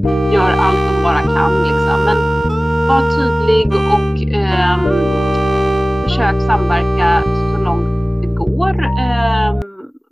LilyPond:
<<
  \new Staff \with { instrumentName = "Tine electric piano" } { \time 12/8 \key c \minor \tempo 4. = 50 << { r1. | r1 r4 bes''8 f''8 | } \\ { <ees' g' bes' f''>1. | <ees' g' bes' d''>1. | } >> }
  \new Staff \with { instrumentName = "Tenor saxophone" } { \time 12/8 \key c \minor g'4. bes'4. bes'4. g'8 r8 f'8 | g'4. g'2. r4. | }
  \new Staff \with { instrumentName = "Fingered electric bass" } { \clef bass \time 12/8 \key c \minor c,4. d,4. ees,4. d,4. | c,4. b,,4. bes,,4. c,4. | }
>>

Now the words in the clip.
gör allt de bara kan. Liksom. Men, var tydlig och eh, försök samverka så långt det går. Eh,